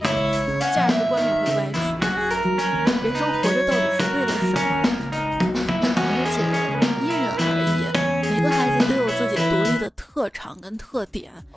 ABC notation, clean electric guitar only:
X:1
M:7/8
L:1/8
Q:1/4=106
K:Elyd
V:1 name="Clean electric guitar"
E2 C2 D,2 E | F2 C2 D2 E | F2 C2 D2 E | C2 C2 E E2 |
C2 C2 E E2 |]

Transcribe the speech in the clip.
价值观也会歪曲，人生活着到底是为了什么？而且因人而异，每个孩子都有自己独立的特长跟特点，